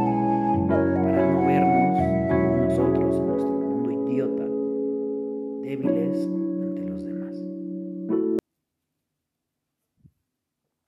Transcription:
0.00 0.48 B1 loud
0.00 0.71 G#3 medium
0.00 0.69 C#4 medium
0.00 0.70 E4 medium
0.00 0.71 B4 loud
0.00 0.71 C#5 loud
0.06 0.54 G#5 loud
0.54 1.77 F#1 medium
0.68 1.14 F#3 medium
0.68 1.14 C#4 medium
0.68 1.14 E4 medium
0.68 1.15 A#4 loud
0.68 0.76 E5 medium
0.75 0.97 C#5 loud
0.96 1.05 F#5 medium
1.03 1.34 E5 loud
1.16 2.26 F#3 medium
1.16 2.26 C#4 medium
1.16 2.27 E4 medium
1.20 2.28 C#5 loud
1.35 2.02 F#5 loud
1.98 2.24 E1 loud
1.98 2.96 E5 medium
2.29 3.22 E1 medium
2.29 2.75 F#3 medium
2.29 2.75 C#4 medium
2.29 2.76 E4 medium
2.29 2.76 C#5 loud
2.78 3.23 F#3 medium
2.78 3.23 C#4 medium
2.78 3.24 E4 medium
2.78 3.24 G#4 medium
3.25 5.80 A3 medium
3.25 5.81 C#4 medium
3.25 5.82 G#4 medium
3.25 5.82 B4 medium
5.83 8.06 F#3 medium
5.83 8.07 D4 medium
5.83 8.08 E4 medium
5.83 8.08 C#5 medium
8.09 8.39 A3 medium
8.09 8.39 E4 medium
8.09 8.39 F#4 medium
8.09 8.39 A4 medium

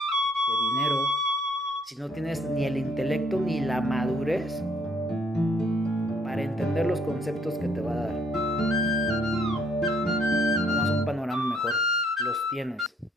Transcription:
0.08 0.33 C#6 medium
0.08 0.12 E6 medium
0.33 1.79 C#6 medium
2.09 3.58 D2 medium
2.34 3.33 D3 soft
2.59 3.10 A3 soft
2.85 3.56 D4 soft
3.10 4.08 A3 soft
3.34 3.83 D3 soft
3.59 4.58 D2 soft
3.85 5.09 D3 soft
4.09 5.06 A3 soft
4.36 5.07 D4 soft
4.58 4.84 F2 soft
4.84 5.09 G2 soft
5.09 6.08 A2 medium
5.35 6.56 E3 soft
5.59 6.56 A3 soft
5.85 6.56 C#4 soft
6.08 6.33 A#2 soft
6.33 6.59 A2 medium
6.59 7.59 G2 medium
6.59 6.82 D3 soft
6.59 7.08 A#3 soft
6.59 7.34 D4 soft
6.59 8.07 G4 medium
6.83 8.57 D3 medium
7.09 8.05 A#3 soft
7.35 8.06 D4 soft
7.59 7.83 F2 soft
7.84 8.07 E2 medium
8.08 9.55 D2 medium
8.08 8.83 D4 soft
8.33 9.31 F4 medium
8.33 8.60 E6 medium
8.58 10.04 D3 medium
8.58 10.06 A3 soft
8.58 8.72 F6 medium
8.70 9.11 G6 medium
8.83 9.54 D4 medium
9.07 9.57 A2 medium
9.07 9.21 F6 medium
9.21 9.55 F6 medium
9.32 9.54 F4 medium
9.56 10.54 D2 medium
9.56 10.31 D4 medium
9.82 11.02 F4 medium
9.82 9.88 G6 medium
9.87 10.05 E6 medium
10.05 11.04 D3 medium
10.05 11.02 A3 medium
10.05 10.17 F6 medium
10.20 10.58 G6 loud
10.32 11.02 D4 medium
10.55 10.80 F2 medium
10.55 10.66 F6 medium
10.66 11.01 F6 medium
10.80 11.05 G2 medium
11.30 11.56 D6 medium
11.30 11.34 E6 medium
11.54 11.68 E6 loud
11.67 12.05 F6 loud
11.67 11.71 G6 loud
12.03 12.15 E6 medium
12.16 12.22 G6 medium
12.21 12.50 E6 medium
12.78 12.86 F6 medium

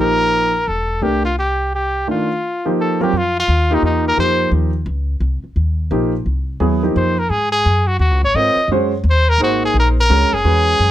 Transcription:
0.00 0.63 A#1 medium
0.00 0.50 F3 medium
0.00 0.50 A#3 medium
0.00 0.51 D#4 medium
0.00 0.51 G4 medium
0.00 0.69 A#4 loud
0.68 1.00 E1 medium
0.68 1.04 A4 medium
1.02 2.03 C2 medium
1.02 1.22 A3 medium
1.02 1.22 D4 soft
1.02 1.22 G4 soft
1.02 1.24 G4 medium
1.02 1.22 A#4 medium
1.25 1.36 F4 medium
1.39 1.70 G4 medium
1.75 2.06 G4 medium
2.07 2.27 D#3 medium
2.07 2.27 A3 soft
2.07 2.27 D4 soft
2.07 2.27 F4 medium
2.07 2.74 F4 medium
2.65 2.98 F3 medium
2.65 2.97 A#3 medium
2.65 2.97 D#4 medium
2.65 2.97 G4 medium
2.80 2.99 A4 medium
3.00 3.11 F#3 medium
3.00 3.11 C4 medium
3.00 3.11 F4 medium
3.00 3.19 G4 medium
3.00 3.11 A#4 medium
3.13 3.46 F2 medium
3.17 3.37 F4 medium
3.40 3.76 F4 medium
3.48 3.81 D#2 medium
3.70 4.15 A#3 medium
3.70 4.15 D#4 medium
3.70 4.14 F4 medium
3.70 4.15 G4 medium
3.74 3.84 D#4 medium
3.82 4.16 E2 medium
3.82 4.04 D#4 medium
4.08 4.18 A#4 loud
4.17 4.51 F2 medium
4.17 4.69 F3 medium
4.17 4.70 A#3 medium
4.17 4.70 D#4 medium
4.17 4.70 G4 medium
4.17 4.51 C5 medium
4.52 4.85 D#2 medium
4.86 5.20 C#2 medium
5.20 5.41 C2 medium
5.44 muted upright bass stroke soft
5.56 5.90 D#2 medium
5.91 6.25 A#1 medium
5.91 6.11 F3 medium
5.91 6.11 A#3 medium
5.91 6.11 D#4 medium
5.91 6.11 G4 medium
6.26 6.60 C2 medium
6.60 6.94 D#2 medium
6.60 6.80 F#3 medium
6.60 6.80 B3 medium
6.60 6.81 E4 medium
6.60 6.81 G#4 medium
6.83 7.13 F3 medium
6.83 7.13 A#3 medium
6.83 7.14 D#4 medium
6.83 7.14 G4 medium
6.96 7.29 F2 medium
6.96 7.21 C5 medium
7.19 7.31 A#4 medium
7.30 7.64 G#2 medium
7.30 7.51 G#4 medium
7.52 7.89 G#4 loud
7.66 7.99 F#2 medium
7.87 7.99 F#4 medium
7.99 8.11 D#2 medium
7.99 8.21 F#4 medium
8.11 8.22 C#2 medium
8.23 8.34 G#1 medium
8.23 8.37 C#5 loud
8.35 8.55 G#2 medium
8.35 8.55 C4 medium
8.35 8.56 F4 soft
8.35 8.56 A#4 soft
8.35 8.56 C#5 medium
8.35 8.70 D#5 medium
8.56 muted upright bass stroke soft
8.68 9.03 F#2 medium
8.68 8.91 G#3 medium
8.68 8.91 C#4 medium
8.68 8.91 F#4 medium
8.68 8.91 C5 medium
9.04 9.38 D#2 medium
9.10 9.31 C5 loud
9.29 9.41 A#4 loud
9.38 9.73 G#1 medium
9.38 9.93 A#3 medium
9.38 9.93 D#4 medium
9.38 9.93 G#4 medium
9.38 9.93 C5 medium
9.43 9.62 F#4 medium
9.65 9.76 G#4 loud
9.74 10.08 A#1 medium
9.80 9.89 A#4 medium
10.00 10.35 A#4 medium
10.10 10.23 C#2 medium
10.10 10.30 G#3 medium
10.10 10.30 C#4 medium
10.10 10.30 F#4 medium
10.10 10.30 A#4 medium
10.21 10.32 G#1 medium
10.32 10.44 F#1 medium
10.32 10.91 G#4 loud
10.44 10.78 E2 medium
10.44 10.91 G#3 soft
10.44 10.91 C#4 soft
10.44 10.91 F#4 soft
10.44 10.91 B4 medium
10.80 10.91 F#2 medium

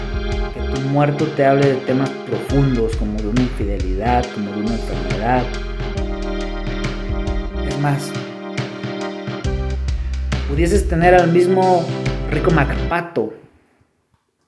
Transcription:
0.00 0.53 F1 medium
0.00 0.50 G#3 medium
0.00 0.52 F4 medium
0.00 0.53 G4 loud
0.14 kick medium
0.32 kick medium
0.32 ride medium
0.55 0.74 C2 medium
0.55 2.44 G#3 medium
0.55 2.45 F4 medium
0.61 2.47 G4 medium
0.76 ride medium
1.19 snare soft
1.19 ride medium
1.62 snare loud
1.62 ride medium
1.88 snare soft
2.06 ride medium
2.32 snare soft
2.49 4.00 F1 medium
2.49 2.78 G#3 medium
2.49 2.79 F4 medium
2.49 2.80 G#4 loud
2.49 kick medium
2.49 ride medium
2.75 ride soft
2.93 kick medium
2.93 ride medium
3.18 ride soft
3.36 snare loud
3.36 ride medium
3.62 kick medium
3.80 kick medium
3.80 ride medium
4.03 4.21 C2 medium
4.03 5.92 G#3 medium
4.03 5.93 F4 medium
4.03 snare soft
4.09 5.95 G4 medium
4.23 ride medium
4.67 5.94 F1 medium
4.67 open hi-hat medium
4.93 snare soft
5.10 snare loud
5.10 ride medium
5.37 snare soft
5.54 ride medium
5.80 snare medium
5.95 7.48 D#1 medium
5.95 7.46 G3 loud
5.95 7.47 D#4 medium
5.95 kick loud
5.95 ride medium
6.01 7.49 F4 loud
6.22 ride soft
6.41 ride medium
6.67 snare soft
6.84 snare loud
6.84 ride medium
7.09 kick medium
7.27 kick medium
7.27 ride medium
7.51 7.69 A#1 medium
7.51 9.39 G3 medium
7.51 9.41 D#4 medium
7.57 9.42 F4 medium
7.71 ride medium
8.15 snare soft
8.15 ride medium
8.58 snare loud
8.58 ride medium
8.84 snare soft
9.01 ride medium
9.27 snare soft
9.44 10.96 C2 medium
9.44 9.73 C3 medium
9.44 9.74 G3 medium
9.44 9.75 G4 medium
9.44 kick medium
9.44 ride medium
9.70 ride soft
9.88 kick medium
9.88 ride medium
10.14 ride soft
10.32 snare loud
10.32 ride medium
10.57 kick medium
10.75 kick medium
10.75 ride medium
10.98 11.17 G1 medium
10.98 12.87 C3 medium
10.98 12.89 G3 medium
10.98 snare soft
11.05 12.90 E4 medium
11.18 ride medium
11.62 open hi-hat medium
11.89 snare soft
12.06 12.52 G1 medium
12.06 snare loud
12.06 ride medium
12.32 snare soft
12.49 12.89 A#1 medium
12.49 ride medium
12.75 snare medium

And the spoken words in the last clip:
que tu muerto te hable de temas profundos como de una infidelidad, como de una enfermedad? Es más, pudieses tener al mismo Rico Macpato